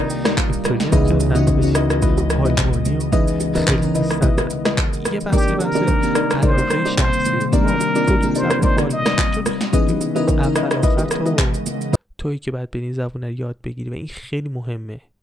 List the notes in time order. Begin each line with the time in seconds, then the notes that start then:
Already playing: C2 C3 D#3 G3 A#3 C4 D4 D#4 F4 G4 A#4 D5 G5 A#5
0.10 G5, shaker
0.25 D#4 A#4 D5, cross-stick, snare, high bongo, low bongo, shaker
0.37 F5, kick, clap, high bongo, shaker
0.53 shaker
0.65 D#5, cross-stick, low conga, shaker
0.80 snare, shaker
0.91 C#2 C#3 E3 G#3 B3 C#4 D#4 E4 G#4 B4 D#5, kick, low conga, shaker
1.08 shaker
1.20 low bongo, shaker
1.34 E3 B3 C#4 D#4 E4 F#4 B4 D#5, low bongo, shaker
1.47 kick, high bongo, shaker
1.61 E3 B3 C#4 D#4 F#4, shaker
1.75 E4 B4 D#5, cross-stick, shaker
1.90 cross-stick, shaker
2.02 E4 B4 D#5, kick, low conga, shaker
2.18 low bongo, shaker
2.30 cross-stick, shaker
2.45 E4 B4 D#5, high bongo, low bongo, shaker
2.58 kick, clap, high bongo, shaker
2.73 shaker
2.85 low conga, shaker
3.00 shaker
3.12 E3 B3 C#4 D#4 E4 G#4 B4 D#5, kick, low conga, shaker
3.28 shaker
3.40 low bongo, shaker
3.54 E3 B3 C#4 D#4 E4 A#4 B4 D#5, low bongo, shaker
3.67 kick, clap, high bongo, shaker
3.82 E3 B3 C#4 D#4 A#4, shaker
3.95 E4 B4 D#5, shaker
4.10 cross-stick, shaker
4.22 E4 B4 D#5, kick, low conga, shaker
4.38 cross-stick, low bongo, shaker
4.50 shaker
4.65 E4 B4 D#5, cross-stick, snare, high bongo, low bongo, shaker
4.78 kick, clap, high bongo, shaker
4.93 shaker
5.05 cross-stick, low conga, shaker
5.20 shaker
5.32 C3 D#3 G3 A#3 C4 D4 D#4 G4 A#4 D5, kick, low conga, shaker
5.48 shaker
5.60 A#4, low bongo, shaker
5.74 D#3 A#3 C4 D4 D#4 G4 A#4 D5, low bongo, shaker
5.87 kick, high bongo, shaker
6.02 D#3 A#3 C4 D4 G4, shaker
6.15 D#4 A#4 D5, cross-stick, shaker
6.31 cross-stick, shaker
6.42 D#4 A#4 C5 D5, kick, low conga, shaker
6.58 low bongo, shaker
6.70 cross-stick, shaker
6.85 D#4 A#4 D5, high bongo, low bongo, shaker
6.98 C5, kick, clap, high bongo, shaker
7.13 shaker
7.25 low conga, shaker
7.41 shaker
7.52 D#3 A#3 C4 D4 D#4 G4 A#4 D5, kick, low conga, shaker
7.68 shaker
7.80 low bongo, shaker
7.95 D#3 A#3 C4 D4 D#4 F4 A#4 D5, low bongo, shaker
8.07 kick, high bongo, shaker
8.22 D#3 A#3 C4 D4 F4, shaker
8.31 G4
8.35 D#4 A#4 C5 D5, shaker
8.50 cross-stick, shaker
8.62 D#4 A#4 C5 D5, kick, low conga, shaker
8.78 cross-stick, low bongo, shaker
8.90 D#5, shaker
9.05 D#4 A#4 D5, cross-stick, snare, high bongo, low bongo, shaker
9.18 kick, clap, high bongo, shaker
9.34 shaker
9.46 cross-stick, low conga, shaker
9.61 snare, shaker
9.72 C#3 E3 G#3 B3 C#4 D#4 E4 G#4 B4 D#5, kick, low conga, shaker
9.88 shaker
10.01 low bongo, shaker
10.15 E3 B3 C#4 D#4 E4 A#4 B4 D#5, low bongo, shaker
10.28 kick, high bongo, shaker
10.43 E3 B3 C#4 D#4 A#4, shaker
10.55 E4 B4 D#5, cross-stick, shaker
10.71 cross-stick, shaker
10.83 E4 B4 D#5, kick, low conga, shaker
10.98 low bongo, shaker
11.11 cross-stick, shaker
11.26 E4 B4 D#5, high bongo, low bongo, shaker
11.38 kick, clap, high bongo, shaker
11.54 shaker
11.66 low conga, shaker
11.81 shaker
11.92 E3